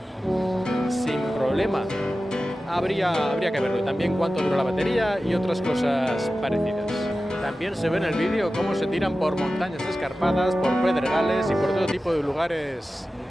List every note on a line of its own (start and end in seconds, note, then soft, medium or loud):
0.24 0.39 D2 medium
0.24 0.63 F#3 medium
0.65 0.86 D3 medium
0.65 0.86 F#3 soft
0.65 0.86 A3 medium
0.65 1.09 B3 medium
1.07 1.28 D3 soft
1.07 1.28 F#3 soft
1.07 1.28 A3 medium
1.07 1.51 A3 medium
1.49 1.63 G1 medium
1.49 1.90 G3 medium
1.89 2.10 D3 soft
1.89 2.10 G3 medium
1.89 2.50 G3 medium
1.89 2.10 B3 medium
2.31 2.51 D3 soft
2.31 2.52 G3 medium
2.31 2.52 B3 medium
2.73 2.87 E1 medium
2.73 3.11 E3 medium
3.14 3.35 E3 medium
3.14 3.34 G3 medium
3.14 3.53 A3 medium
3.14 3.35 B3 medium
3.56 3.77 E3 medium
3.56 3.95 G3 medium
3.56 3.77 G3 soft
3.56 3.77 B3 medium
3.97 4.12 F#1 medium
3.97 4.37 F#3 medium
4.38 4.59 C#3 medium
4.38 4.59 F#3 soft
4.38 4.99 F#3 medium
4.38 4.59 A3 medium
4.80 5.01 C#3 soft
4.80 5.01 F#3 soft
4.80 5.01 A3 soft
5.22 5.37 B1 medium
5.22 5.66 F#3 medium
5.64 5.85 D3 medium
5.64 5.85 F#3 soft
5.64 6.08 B3 medium
5.64 5.85 B3 medium
6.07 6.27 D3 soft
6.07 6.27 F#3 soft
6.07 6.48 A3 medium
6.07 6.27 B3 medium
6.48 6.63 E2 medium
6.48 6.87 G#3 loud
6.88 7.10 E3 medium
6.88 7.10 G#3 soft
6.88 7.51 G#3 medium
6.88 7.10 B3 medium
7.30 7.51 E3 medium
7.30 7.51 G#3 medium
7.30 7.51 B3 soft
7.73 7.88 A1 medium
7.73 8.17 E3 medium
8.12 8.34 E3 medium
8.12 8.34 A3 medium
8.12 8.56 A3 medium
8.12 8.34 C#4 medium
8.54 8.75 E3 medium
8.54 8.95 G3 medium
8.54 8.76 A3 soft
8.54 8.75 C#4 soft
8.96 9.11 D2 medium
8.96 9.76 F#3 medium
9.37 9.59 F#3 medium
9.37 9.58 A3 medium
9.37 9.59 D4 soft
9.79 10.00 F#3 medium
9.79 10.00 A3 soft
9.79 10.00 D4 medium
10.21 10.37 D2 medium
10.21 10.65 F#3 loud
10.21 10.66 D4 medium
10.64 10.84 F#3 medium
10.64 10.84 A3 medium
10.64 10.99 B3 medium
10.64 10.84 D4 medium
10.64 11.02 F#4 medium
10.99 11.07 B3 medium
10.99 11.06 G4 medium
11.04 11.26 F#3 medium
11.04 11.25 A3 soft
11.04 11.48 A3 loud
11.04 11.26 D4 medium
11.04 11.48 F#4 medium
11.46 11.61 G1 loud
11.46 11.87 G3 loud
11.46 11.85 D4 medium
11.85 11.92 G3 medium
11.85 11.92 B3 medium
11.85 11.92 D4 medium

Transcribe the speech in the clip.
sin problema. Habría, habría que verlo y también cuánto dura la batería y otras cosas parecidas. También se ve en el vídeo cómo se tiran por montañas escarpadas, por pedregales y por todo tipo de lugares